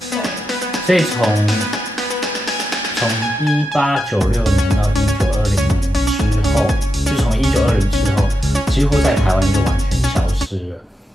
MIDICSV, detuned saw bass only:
0, 0, Header, 1, 2, 480
1, 0, Start_track
1, 0, Tempo, 495868
1, 237, Time_signature, 4, 2, 24, 8
1, 10131, End_track
2, 0, Start_track
2, 0, Title_t, "Detuned saw bass"
2, 0, Program_c, 0, 39
2, 4316, Note_on_c, 0, 37, 101
2, 4472, Note_off_c, 0, 37, 0
2, 4797, Note_on_c, 0, 37, 90
2, 4952, Note_off_c, 0, 37, 0
2, 5276, Note_on_c, 0, 37, 87
2, 5354, Note_off_c, 0, 37, 0
2, 5396, Note_on_c, 0, 37, 78
2, 5552, Note_off_c, 0, 37, 0
2, 5756, Note_on_c, 0, 35, 95
2, 5912, Note_off_c, 0, 35, 0
2, 6236, Note_on_c, 0, 37, 99
2, 6392, Note_off_c, 0, 37, 0
2, 6717, Note_on_c, 0, 37, 89
2, 6873, Note_off_c, 0, 37, 0
2, 7197, Note_on_c, 0, 37, 86
2, 7275, Note_off_c, 0, 37, 0
2, 7317, Note_on_c, 0, 37, 81
2, 7472, Note_off_c, 0, 37, 0
2, 7677, Note_on_c, 0, 35, 99
2, 7832, Note_off_c, 0, 35, 0
2, 8157, Note_on_c, 0, 37, 100
2, 8312, Note_off_c, 0, 37, 0
2, 8637, Note_on_c, 0, 37, 89
2, 8792, Note_off_c, 0, 37, 0
2, 9116, Note_on_c, 0, 37, 90
2, 9194, Note_off_c, 0, 37, 0
2, 9237, Note_on_c, 0, 37, 79
2, 9392, Note_off_c, 0, 37, 0
2, 9596, Note_on_c, 0, 35, 96
2, 9752, Note_off_c, 0, 35, 0
2, 10077, Note_on_c, 0, 37, 102
2, 10131, Note_off_c, 0, 37, 0
2, 10131, End_track
0, 0, End_of_file